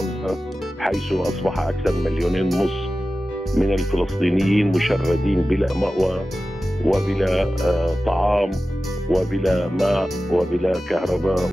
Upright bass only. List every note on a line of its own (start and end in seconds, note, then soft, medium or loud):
0.00 0.72 D2 medium
0.92 1.52 F#1 medium
1.55 1.85 F#1 medium
1.87 2.31 G1 medium
2.35 3.26 B1 medium
3.46 4.05 F#1 medium
4.09 4.38 G1 medium
4.41 4.88 A1 loud
4.88 5.79 C2 medium
5.98 6.58 E1 medium
6.62 6.91 F#1 medium
6.93 7.37 G1 loud
7.41 8.32 B1 medium
8.52 9.11 E1 medium
9.15 9.44 A1 medium
9.47 9.95 B1 loud
9.95 10.85 D2 medium
11.05 11.51 F#1 medium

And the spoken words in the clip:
غزة حيث أصبح أكثر من مليونين ونص من الفلسطينيين مشردين بلا مأوى وبلا آه، طعام وبلا ماء وبلا كهرباء